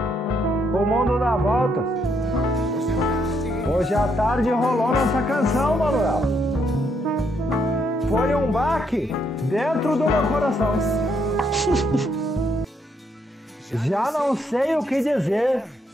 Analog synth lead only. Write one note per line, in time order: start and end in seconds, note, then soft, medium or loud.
0.43 0.76 E4 loud
0.74 1.08 G#4 loud
1.06 2.06 F#4 loud
2.04 4.61 E4 loud
5.91 6.24 D#4 loud
6.22 6.56 C#4 medium
6.54 7.04 B3 medium
7.05 7.19 D#4 loud
7.37 8.62 E4 loud
10.76 11.09 E4 loud
11.07 12.06 G#4 loud
12.05 12.39 D#4 loud
12.37 12.64 E4 medium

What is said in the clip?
O mundo dá voltas. Hoje à tarde, Hoje à tarde rolou nossa canção, Manuel. Foi um baque dentro do meu coração. Já não sei o que dizer